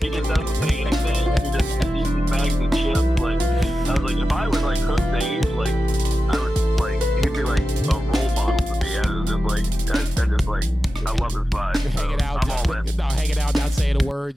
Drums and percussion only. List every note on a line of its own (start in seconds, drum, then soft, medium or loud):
0.02 kick loud
0.02 closed hi-hat medium
0.13 cross-stick medium
0.24 closed hi-hat medium
0.35 kick medium
0.47 closed hi-hat medium
0.54 closed hi-hat medium
0.62 closed hi-hat medium
0.69 kick loud
0.69 closed hi-hat medium
0.92 snare loud
0.99 closed hi-hat medium
1.07 closed hi-hat soft
1.14 closed hi-hat medium
1.37 kick medium
1.37 closed hi-hat medium
1.44 closed hi-hat medium
1.52 closed hi-hat soft
1.60 kick loud
1.60 closed hi-hat medium
1.60 open hi-hat loud
1.71 closed hi-hat medium
1.82 kick loud
1.82 closed hi-hat medium
2.05 closed hi-hat medium
2.27 closed hi-hat soft
2.33 closed hi-hat medium
2.38 closed hi-hat medium
2.44 closed hi-hat medium
2.50 closed hi-hat medium
2.72 snare loud
2.95 closed hi-hat medium
3.17 kick medium
3.17 closed hi-hat medium
3.40 closed hi-hat medium
3.62 kick loud
3.62 closed hi-hat medium
3.85 closed hi-hat medium
3.96 kick medium
4.08 closed hi-hat medium
4.30 kick loud
4.30 closed hi-hat medium
4.53 snare loud
4.75 closed hi-hat loud
4.98 kick medium
4.98 closed hi-hat medium
5.20 closed hi-hat medium
5.43 kick loud
5.43 closed hi-hat medium
5.65 closed hi-hat medium
5.88 closed hi-hat soft
5.94 closed hi-hat medium
5.99 closed hi-hat medium
6.05 closed hi-hat medium
6.11 closed hi-hat medium
6.33 snare loud
6.56 closed hi-hat loud
6.78 kick medium
6.78 closed hi-hat medium
7.01 closed hi-hat medium
7.23 kick loud
7.23 closed hi-hat medium
7.35 cross-stick medium
7.46 closed hi-hat medium
7.57 kick medium
7.69 closed hi-hat medium
7.76 closed hi-hat medium
7.83 closed hi-hat medium
7.91 kick loud
7.91 closed hi-hat medium
8.14 snare loud
8.21 closed hi-hat medium
8.29 closed hi-hat soft
8.36 closed hi-hat medium
8.59 kick medium
8.59 closed hi-hat medium
8.66 closed hi-hat medium
8.74 closed hi-hat soft
8.81 kick loud
8.81 closed hi-hat medium
8.81 open hi-hat loud
8.93 closed hi-hat medium
9.04 kick loud
9.04 closed hi-hat medium
9.26 closed hi-hat medium
9.49 closed hi-hat medium
9.56 closed hi-hat medium
9.64 closed hi-hat medium
9.72 closed hi-hat medium
9.79 closed hi-hat medium
9.87 closed hi-hat medium
9.94 snare loud
10.00 closed hi-hat medium
10.05 closed hi-hat medium
10.11 closed hi-hat soft
10.17 closed hi-hat medium
10.39 kick medium
10.39 closed hi-hat medium
10.62 closed hi-hat medium
10.84 kick loud
10.84 closed hi-hat medium
10.96 cross-stick medium
11.07 closed hi-hat medium
11.18 kick medium
11.29 closed hi-hat medium
11.52 kick loud
11.52 closed hi-hat medium
11.74 snare loud
11.97 closed hi-hat medium
12.20 kick medium
12.20 closed hi-hat medium
12.42 kick loud
12.42 closed hi-hat medium
12.50 closed hi-hat medium
12.57 closed hi-hat medium
12.65 kick loud
12.65 closed hi-hat medium
12.87 closed hi-hat medium
13.10 closed hi-hat medium
13.17 closed hi-hat medium
13.25 closed hi-hat medium
13.32 closed hi-hat medium
13.40 closed hi-hat medium
13.47 closed hi-hat medium
13.55 snare loud
13.61 closed hi-hat medium
13.66 closed hi-hat medium
13.72 closed hi-hat soft
13.77 closed hi-hat medium
14.00 kick medium
14.00 closed hi-hat medium